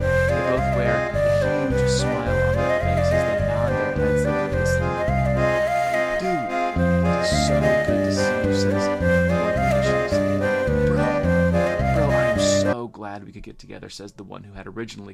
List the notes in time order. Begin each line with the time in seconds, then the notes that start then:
0.00 F1 C5
0.28 G#3 C4 F4 G#4 D5
0.45 D#5
0.57 C2 F5
0.73 D5
0.84 G#3 C4 F4 G#4 D#5
1.13 G1 D5
1.41 G3 B3 D4 G4 C5
1.70 C2 B4
1.98 G3 B3 D4 G4 D5
2.07 D#5
2.13 D5
2.26 F1 C5
2.54 G#3 C4 F4 G#4 D5
2.70 D#5
2.81 F1 F5
2.98 D5
3.11 G#3 C4 F4 G#4 D#5
3.39 G1 D5
3.68 G3 B3 D4 G4 C5
3.96 D2 B4
4.24 G3 B3 D4 G4 D5
4.52 F1 C5
4.79 G#3 C4 F4 G#4
4.97 D#5
5.08 C2 F5
5.26 D5
5.35 G#3 C4 F4 G#4 D#5
5.68 F5
5.92 G#3 C4 F4 G#4 D#5
6.22 F5
6.47 G#3 C4 F4 G#4 F5
6.76 F2 C5
7.02 G#3 C4 F4 G#4 D5
7.20 D#5
7.32 D2 F5
7.49 D5
7.59 G#3 C4 F4 G#4 D#5
7.88 G2 D5
8.15 G3 B3 D4 G4 C5
8.44 G2 B4
8.71 G3 B3 D4 G4 D5
9.00 F2 C5
9.28 G#3 C4 F4 G#4 D5
9.44 D#5
9.56 C2 F5
9.72 D5
9.83 G#3 C4 F4 G#4 D#5
10.10 G2 D5
10.39 G3 B3 D4 G4 C5
10.67 D2 B4
10.95 G3 B3 D4 G4 D5
11.03 D#5
11.12 D5
11.23 F2 C5
11.52 G#3 C4 F4 G#4 D5
11.67 D#5
11.79 C2 F5
11.96 D5
12.07 G#3 C4 F4 G#4 D#5
12.36 G2 D5
12.64 G3 B3 D4 G4 C5